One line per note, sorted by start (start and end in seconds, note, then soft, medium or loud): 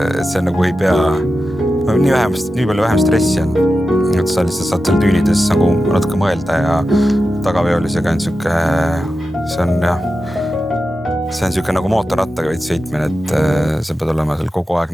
0.00 0.54 F#2 medium
0.00 0.92 C#3 soft
0.00 0.51 F3 medium
0.00 0.92 F#3 medium
0.00 0.50 C#4 medium
0.00 0.92 D#4 medium
0.19 0.52 F5 medium
0.54 0.89 F#2 soft
0.54 0.87 G#5 medium
0.88 2.87 D#2 medium
0.88 1.55 A#3 medium
0.88 1.62 F#4 medium
1.23 2.54 C#3 soft
1.57 2.56 D#3 soft
1.57 1.91 B3 medium
1.57 1.94 G#4 medium
1.91 2.91 F#3 medium
1.91 2.89 A#3 medium
1.91 2.95 F#4 medium
2.58 3.55 D#3 medium
2.90 4.85 D#2 medium
2.90 3.22 F#3 medium
2.90 3.20 D#4 medium
3.22 4.52 A#2 soft
3.22 3.55 F#3 medium
3.22 3.57 D#4 medium
3.55 4.56 D#3 medium
3.55 3.88 C#4 medium
3.55 3.87 A#4 loud
3.88 4.87 F#3 medium
3.88 4.60 A#3 medium
3.88 4.59 F#4 medium
4.57 4.89 D#3 medium
4.87 6.88 C#2 medium
4.87 5.52 G#3 medium
4.87 5.58 F4 loud
5.23 6.54 G#2 medium
5.52 5.87 B3 medium
5.52 5.86 G#4 medium
5.56 6.55 C#3 medium
5.85 6.86 G#3 medium
5.85 6.87 F4 medium
5.90 7.22 F3 medium
6.57 7.58 C#3 medium
6.88 8.95 C#2 medium
6.88 8.25 G#3 medium
6.88 8.24 F4 medium
7.25 8.60 G#2 soft
7.59 8.64 C#3 soft
7.95 8.96 F3 medium
8.65 8.99 C#3 soft
9.01 11.03 D#2 medium
9.34 10.02 A#2 soft
9.34 9.50 F5 medium
9.51 9.69 C#5 soft
9.68 11.03 F#3 soft
9.68 9.94 D#5 medium
9.93 10.02 F#5 medium
10.03 10.70 A#2 soft
10.03 10.39 F5 medium
10.36 11.05 D#3 soft
10.36 10.55 D#5 medium
10.53 10.70 C#5 medium
10.70 11.05 A#2 soft
10.70 11.06 F5 medium
11.05 13.01 D#2 medium
11.05 12.35 B4 medium
11.05 12.35 F#5 medium
11.40 12.06 B2 soft
11.73 13.01 F#3 soft
12.07 12.71 B2 medium
12.40 13.03 D#3 soft
12.73 13.04 B2 soft
13.05 13.68 F#2 medium
13.36 13.68 C#3 soft
13.36 13.54 A#4 medium
13.52 13.68 B4 medium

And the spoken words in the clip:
et see nagu ei pea no,, nii vähem, nii palju vähem stressi on. et sa lihtsalt saad seal tüünides nagu natuke mõelda ja tagaveolisega on sihuke, see on jah see on niisugune nagu mootorrattaga veits sõitmine, et äh, sa pead olema seal kogu aeg